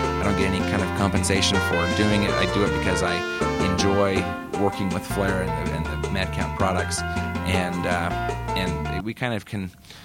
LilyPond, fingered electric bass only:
\new Staff \with { instrumentName = "Fingered electric bass" } { \clef bass \time 4/4 \key f \major \tempo 4 = 160 d,4. f,4. f,4~ | f,4. bes,,4. d,4 | r4 d,8 d,8 f,8 r8 f,8 r8 | r4. bes,,4. d,4~ |
d,4. f,4 e,8 f,4~ | f,4. bes,,4. d,4 | }